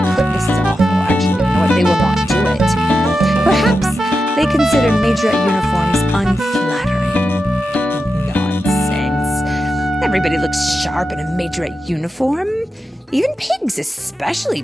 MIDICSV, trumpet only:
0, 0, Header, 1, 2, 480
1, 0, Start_track
1, 0, Key_signature, 2, "major"
1, 0, Tempo, 303030
1, 298, Time_signature, 4, 2, 24, 8
1, 22776, End_track
2, 0, Start_track
2, 0, Title_t, "Trumpet"
2, 0, Program_c, 0, 56
2, 64, Note_on_c, 0, 66, 83
2, 775, Note_off_c, 0, 66, 0
2, 785, Note_on_c, 0, 66, 84
2, 1004, Note_off_c, 0, 66, 0
2, 1021, Note_on_c, 0, 67, 95
2, 1127, Note_off_c, 0, 67, 0
2, 1271, Note_on_c, 0, 69, 89
2, 1932, Note_off_c, 0, 69, 0
2, 2100, Note_on_c, 0, 71, 66
2, 2234, Note_on_c, 0, 69, 98
2, 2258, Note_off_c, 0, 71, 0
2, 2690, Note_off_c, 0, 69, 0
2, 2699, Note_on_c, 0, 71, 97
2, 2805, Note_off_c, 0, 71, 0
2, 2932, Note_on_c, 0, 69, 107
2, 3377, Note_off_c, 0, 69, 0
2, 3424, Note_on_c, 0, 69, 92
2, 3529, Note_off_c, 0, 69, 0
2, 3655, Note_on_c, 0, 71, 93
2, 3875, Note_off_c, 0, 71, 0
2, 3889, Note_on_c, 0, 71, 86
2, 3997, Note_off_c, 0, 71, 0
2, 4136, Note_on_c, 0, 69, 103
2, 4355, Note_off_c, 0, 69, 0
2, 4380, Note_on_c, 0, 69, 90
2, 4853, Note_on_c, 0, 74, 103
2, 4877, Note_off_c, 0, 69, 0
2, 5808, Note_off_c, 0, 74, 0
2, 6066, Note_on_c, 0, 66, 86
2, 6169, Note_off_c, 0, 66, 0
2, 6320, Note_on_c, 0, 69, 90
2, 7025, Note_on_c, 0, 74, 91
2, 7049, Note_off_c, 0, 69, 0
2, 7254, Note_off_c, 0, 74, 0
2, 7269, Note_on_c, 0, 76, 108
2, 7741, Note_on_c, 0, 74, 100
2, 7764, Note_off_c, 0, 76, 0
2, 8196, Note_off_c, 0, 74, 0
2, 8206, Note_on_c, 0, 74, 90
2, 8685, Note_on_c, 0, 69, 103
2, 8709, Note_off_c, 0, 74, 0
2, 9644, Note_off_c, 0, 69, 0
2, 9892, Note_on_c, 0, 66, 89
2, 9998, Note_off_c, 0, 66, 0
2, 10127, Note_on_c, 0, 71, 88
2, 10842, Note_on_c, 0, 74, 93
2, 10865, Note_off_c, 0, 71, 0
2, 11554, Note_off_c, 0, 74, 0
2, 11564, Note_on_c, 0, 74, 82
2, 13182, Note_off_c, 0, 74, 0
2, 13723, Note_on_c, 0, 78, 80
2, 18776, Note_off_c, 0, 78, 0
2, 22776, End_track
0, 0, End_of_file